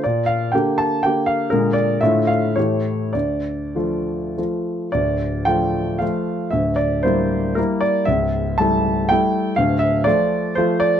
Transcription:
X:1
M:3/4
L:1/8
Q:1/4=117
K:Dm
V:1 name="Grand piano"
d f g a g f | B d e f ^c2 | d4 z2 | d2 g2 f2 |
e d c2 B d | e2 a2 g2 | f e d2 c d |]
V:2 name="Grand piano" clef=bass
B,,2 [D,B,G]2 [D,B,G]2 | [B,,D,_A,_A]2 [=A,,D,=A,F]2 [A,,E,A,G]2 | D,,2 [F,A,F]2 [F,A,F]2 | [D,,,D,,]2 [F,A,F]2 [F,A,F]2 |
[D,,,D,,]2 [G,B,E]2 [G,B,E]2 | [^C,,,^C,,]2 [G,A,E]2 [G,A,E]2 | [D,,,D,,]2 [F,A,F]2 [F,A,F]2 |]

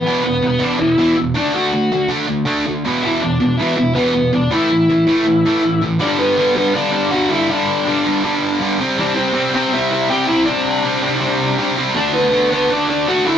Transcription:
X:1
M:4/4
L:1/8
Q:1/4=161
K:G
V:1 name="Lead electric guitar"
[B,B] [B,B] [B,B] [Dd] [Ee]2 z [Dd] | [Ff]3 z4 z | [Ee] [Dd]2 [Ee] [Ee] [B,B]2 [Dd] | [Ee]6- [Ee] z |
[Dd] [B,B]2 [B,B] [Dd] [Dd] [Ff] [Ee] | [Dd]6- [Dd] z | [Dd] [Cc]2 [Cc] [Ee] [Ee] [Gg] [Ee] | [Dd]6- [Dd] z |
[Dd] [B,B]2 [B,B] [Dd] [Dd] [Ff] [Ee] |]
V:2 name="Distorted electric guitar" clef=bass
[E,,B,,E,] [E,,B,,] [E,,B,,] [E,,B,,E,] [E,,B,,] [E,,B,,E,] [E,,B,,] [D,A,D] | [D,A,D] [D,A,] [D,A,] [D,A,D] [D,A,] [D,A,D] [D,A,] [E,,B,,E,] | [E,,B,,E,] [E,,B,,] [E,,B,,] [E,,B,,E,] [E,,B,,] [E,,B,,E,] [E,,B,,] [E,,B,,] | [A,,E,A,] [A,,E,] [A,,E,] [A,,E,A,] [A,,E,] [A,,E,A,] [A,,E,] [A,,E,] |
[G,,D,G,]2 [G,,D,G,] [G,,D,G,] [G,,D,G,]2 [G,,D,G,] [G,,D,G,] | [G,,D,G,]2 [G,,D,G,] [G,,D,G,] [G,,D,G,]2 [G,,D,G,] [C,G,C] | [C,G,C]2 [C,G,C] [C,G,C] [C,G,C]2 [C,G,C] [C,G,C] | [C,G,C]2 [C,G,C] [C,G,C] [C,G,C]2 [C,G,C] [C,G,C] |
[D,A,D]2 [D,A,D] [D,A,D] [D,A,D]2 [D,A,D] [D,A,D] |]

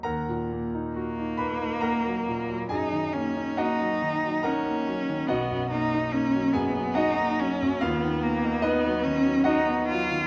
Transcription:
X:1
M:3/4
L:1/16
Q:1/4=69
K:Ebm
V:1 name="Grand piano"
[Bgb]6 [cc']2 [Bgb]4 | [Aa]4 [Geg]4 [Bgb]4 | [^F^d^f]6 [Aa]2 [Fdf]4 | [Ff]4 [^D=B^d]4 [^Fd^f]4 |]
V:2 name="Grand piano" clef=bass
E,, B,, B, E G E B, E B, G, B,, G, | G,, E, B, E B, G, E, G, E B, G, E, | =B,,, ^F,, ^A, ^D A, ^F, F,, F, D A, F, F,, | ^D,, ^D, =B, ^D B, ^F, D, F, D B, F, D, |]
V:3 name="Cello"
z4 B,8 | E2 D2 E4 D4 | =B,2 ^D2 _D2 B,2 ^D2 _D2 | =B,2 _B,2 =B,2 D2 ^D2 F2 |]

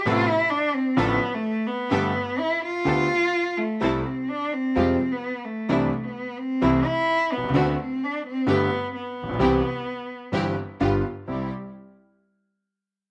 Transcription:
X:1
M:4/4
L:1/16
Q:1/4=129
K:C
V:1 name="String section"
[B,CA]2 z6 [DFA]2 z6 | [B,GA]2 z6 [B,GA]2 z6 | [CEA]2 z6 [_A,FG]2 z6 | [CDE]2 z6 [A,CE]2 z6 |
[CD^F]2 z6 [A,B,G]2 z6 | [CEG]2 z6 [CEG]2 z2 [B,FG]2 z2 | [CEG]2 z12 z2 |]
V:2 name="Cello"
F2 E2 D2 C2 B,3 A,3 B,2- | B,4 E2 F8 A,2- | A,2 C2 D2 C4- C B,3 A,2- | A,3 B,3 C4 E4 B,2- |
B,2 C2 D2 C2 B,4 B,4- | B,12 z4 | G,2 z12 z2 |]
V:3 name="Grand piano" clef=bass
[A,,,A,,C,A,B,E]2 z6 [A,,,A,,D,F,A,F]2 z6 | [G,,,G,,D,A,B,G]2 z6 [D,,D,A,B,G]2 z6 | [C,,C,G,A,E]2 z6 [F,,C,F,G,_A,F]2 z6 | [C,,C,E,G,D]2 z6 [C,,C,E,A,E]2 z4 z/2 B,,,/2 C,,/2 _D,,/2 |
[D,,D,A,C^F]2 z6 [G,,,G,,D,A,B,G]2 z4 z/2 A,,,/2 _B,,,/2 =B,,,/2 | [C,,C,E,G,CG]2 z6 [G,,,G,,E,G,CG]2 z2 [G,,,G,,D,G,B,F]2 z2 | [C,,G,CE]2 z12 z2 |]
V:4 name="Upright bass" clef=bass
A,,,3/2 z6 z/2 A,,,3/2 z6 z/2 | G,,,3/2 z6 z/2 D,,3/2 z6 z/2 | C,,3/2 z6 z/2 F,,3/2 z6 z/2 | C,,3/2 z6 z/2 C,,3/2 z4 z B,,,/2 C,,/2 _D,,/2 |
D,,3/2 z6 z/2 G,,,3/2 z4 z A,,,/2 _B,,,/2 =B,,,/2 | C,,3/2 z6 z/2 G,,,3/2 z2 z/2 G,,,3/2 z2 z/2 | C,,2 z12 z2 |]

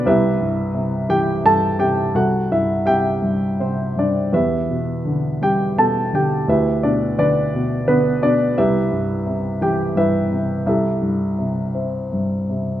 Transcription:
X:1
M:3/4
L:1/8
Q:1/4=85
K:Ador
V:1 name="Grand piano"
[EGBe]3 [Gg] [Aa] [Gg] | [FAf] [Ee] [Geg]2 [Cc] [Dd] | [EGBe]3 [Gg] [Aa] [Gg] | [EGBe] [Dd] [DBd]2 [B,B] [Dd] |
[EGBe]3 [Gg] [EBe]2 | [EGAe]4 z2 |]
V:2 name="Grand piano" clef=bass
C,, G,, C, E, G,, C, | C,, G,, C, G,, C, G,, | E,, B,, D, G, B,, D, | D,, B,, D, B,, D, B,, |
C,, G,, C, E, G,, C, | C,, G,, C, C G,, C, |]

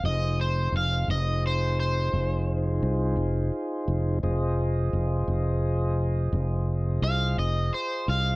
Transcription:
X:1
M:12/8
L:1/8
Q:3/8=57
K:Fm
V:1 name="Overdriven electric guitar"
e c f e c c4 z3 | z8 f e c f |]
V:2 name="Tonewheel organ"
[EFAc]12 | [FAce]12 |]
V:3 name="Fretless electric bass" clef=bass
F,,,2 F,,, F,,,3 F,,,2 C,, F,,, z F,,, | F,,,2 F,,, F,,,3 F,,,2 C,, F,,, z C,, |]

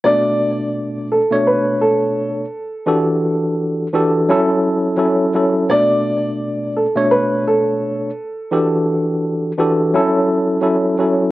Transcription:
X:1
M:4/4
L:1/16
Q:"Swing 16ths" 1/4=85
K:Bm
V:1 name="Upright piano"
d6 A2 B2 A6 | z16 | d6 A2 B2 A6 | z16 |]
V:2 name="Tine electric piano"
[B,,A,Dd]6 z [B,,A,Dc]6 z3 | [E,DFGA]6 [E,DFGA]2 [F,CEA]4 [F,CEA]2 [F,CEA]2 | [B,,A,Dd]6 z [B,,A,Dc]6 z3 | [E,DFGA]6 [E,DFGA]2 [F,CEA]4 [F,CEA]2 [F,CEA]2 |]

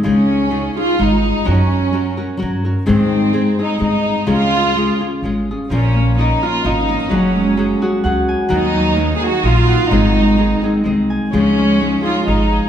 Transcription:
X:1
M:3/4
L:1/16
Q:"Swing" 1/4=128
K:Db
V:1 name="Nylon-string guitar"
[D,A,EFA]4 [A,EFA]2 [EFA]2 [A,EFA]4 | [G,DGB]4 [G,DGB]2 [DGB]2 [G,DGB]2 [DGB]2 | [A,,E,A,CEA]4 [A,CEA]2 [A,CEA]2 [A,CEA]4 | [D,A,DFA]4 [A,DFA]2 [DFA]2 [A,DFA]2 [DFA]2 |
[B,,F,B,DFB]4 [B,DFB]2 [B,DFB]2 [B,DFB]2 [B,DFB]2 | [G,DGA]4 [G,DGA]2 [DGA]2 [G,DGA]4 | [E,G,EGB]4 [G,EGB]4 [G,EGB]2 [EGB]2 | [A,,E,A,CEA]4 [A,CEA]2 [A,CEA]2 [A,CEA]4 |
[D,A,EFA]4 [A,EFA]2 [EFA]2 [A,EFA]4 |]
V:2 name="Violin section"
D6 F2 E4 | D6 z6 | C6 E2 E4 | F6 z6 |
D4 E2 F2 E4 | D6 z6 | E4- E3/2 A/2 G2 F4 | E6 z6 |
D6 F2 E4 |]
V:3 name="Harp"
z12 | z12 | z12 | z12 |
F,2 B,2 D2 F2 f2 b2 | G,2 A,2 D2 G2 g2 a2 | E,2 G,2 B,2 E2 e2 g2 | E,2 A,2 C2 E2 e2 a2 |
F,2 A,2 D2 E2 F2 A2 |]
V:4 name="Upright bass" clef=bass
D,,8 A,,,4 | G,,8 =G,,4 | A,,8 A,,4 | D,,8 A,,,4 |
B,,,8 A,,,4 | G,,,8 D,,4 | E,,8 B,,,4 | A,,,8 C,,4 |
D,,8 A,,,4 |]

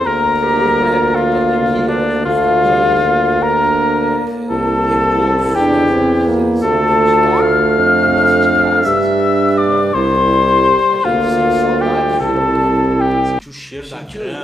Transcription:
X:1
M:6/8
L:1/8
Q:3/8=55
K:Cmix
V:1 name="Flute"
b3 f2 d | f3 b2 z | a3 g2 z | a2 f'4 |
e'2 d' c'3 | f2 g a2 g |]
V:2 name="Oboe"
B3 F2 D | F3 B2 z | A3 G2 z | A2 f4 |
e2 d c3 | F2 G A2 G |]
V:3 name="Clarinet"
B G F4 | F3 D2 z | E6 | F3 D3 |
D3 E2 z | F3 E3 |]
V:4 name="French horn"
B,6 | A, G, B,4- | B,2 z D C B, | A,6 |
G,3 G,3 | B,2 z C3 |]
V:5 name="Bassoon" clef=bass
D,,6 | D,,4- D,, z | C,,3 E,,3 | D,,3 F,,3 |
G,,3 C,,2 z | D,,3 C,,3 |]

